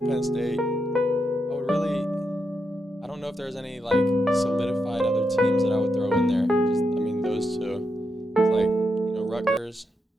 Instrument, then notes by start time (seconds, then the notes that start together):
reed electric piano
Already playing: C#3 E3 B3 F#4 G#4
0.59 A#4
0.95 B4
1.69 E3 G3 D4 D5
3.91 A2 G3 C4 B4
4.27 D5
5.00 C5
5.38 A2 G3 C4 B4
6.12 G#2 F#3 A#4
6.16 B3
6.50 G#4
7.24 F#4
8.36 F#3 A3 E4 A4
9.47 C#5